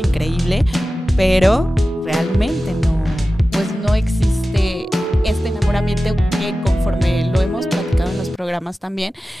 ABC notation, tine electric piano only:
X:1
M:4/4
L:1/8
Q:"Swing 16ths" 1/4=86
K:E
V:1 name="Tine electric piano"
E,2 B,2 E G B2 | E,2 A,2 E F A2 | E,2 B,2 E G B2 |]